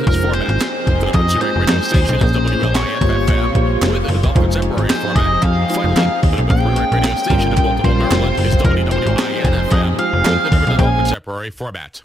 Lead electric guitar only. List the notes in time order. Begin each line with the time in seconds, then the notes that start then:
0.08 A#4
0.35 C5
1.15 D#5
1.41 C5
2.22 C5
2.76 C#5
4.90 C5
5.16 D#5
5.43 F5
6.50 G5
7.85 C5
8.65 A#4
8.92 C5
9.72 D#5
9.99 F5
10.80 G#5